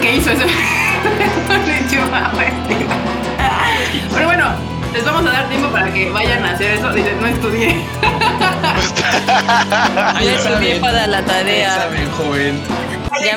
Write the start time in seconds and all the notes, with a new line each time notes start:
Already playing: A1 A2 E3 A3 E5
0.17 E1 E2 B2 E3, kick
0.50 E1 E2 B2 E3 E5, crash
0.87 E1 G5, snare
1.07 snare
1.24 E1 E2 B2 E3, snare, crash
1.59 E1 E2 B2 E3
1.95 E1 E2 B2 E3 F#5, snare
2.29 E1 E5, snare
2.67 E1 E2 B2 E3, snare
2.87 snare
3.02 D2 E2 B2 E3, snare
3.22 snare
3.37 E1 E2 B2 E3 G3 E4 G4, kick, open hi-hat
3.76 open hi-hat
3.92 E3 G3 E4 G4
4.10 E1, snare, open hi-hat
4.28 muted steel-string acoustic guitar stroke
4.45 E1 E3 G3 E4 G4 B4, kick, open hi-hat
4.64 muted steel-string acoustic guitar stroke
4.82 B1 D5, kick, open hi-hat
5.16 E2 B2 E3 G3 E4 G4, kick, open hi-hat
5.35 muted steel-string acoustic guitar stroke
5.52 E1 E2 B2 E3 E5, snare, open hi-hat
5.71 E3 G3 E4 G4
5.90 open hi-hat
6.09 D5
6.24 E1 E2 B2 E3 G3 E4 G4 G5, kick, open hi-hat
6.28 E3
6.60 E1 E5, open hi-hat
6.78 E3 G3 E4 G4
6.97 E1 B4, snare, open hi-hat
7.14 muted steel-string acoustic guitar stroke
7.32 E1 E3 G3 E4 G4, kick, open hi-hat
7.51 muted steel-string acoustic guitar stroke
7.68 E1, kick, open hi-hat
8.03 E1 E2 B2 E3 G3 E4 G4, kick, open hi-hat
8.22 muted steel-string acoustic guitar stroke, snare
8.39 F#1 E2 B2, snare, open hi-hat
8.43 E3
8.58 E3 G3 E4 G4, snare
8.75 G1 G2 D3 A4, kick, open hi-hat
8.79 G3
9.11 G1 B4, open hi-hat
9.49 open hi-hat
9.81 G1 D5, snare, open hi-hat
10.19 G1, kick, open hi-hat
10.53 D2 G2 D3 E5, kick, open hi-hat
10.59 G3
10.89 G2 D3 G3 G5, kick, open hi-hat
11.09 snare
11.26 G1 E5, snare, open hi-hat
11.45 snare
11.62 open hi-hat
11.95 F#1 D3 A3 D4, kick, open hi-hat
12.32 F#1 F#5, open hi-hat
12.68 F#1 D5, snare, open hi-hat
13.03 F#1 E5, kick, open hi-hat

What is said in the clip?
que hizo ese Konichiwa Festival. Pero bueno, les vamos a dar tiempo para que vayan a hacer eso. Dicen, no estudié. no estudié para la tarea. Examen, joven. Ya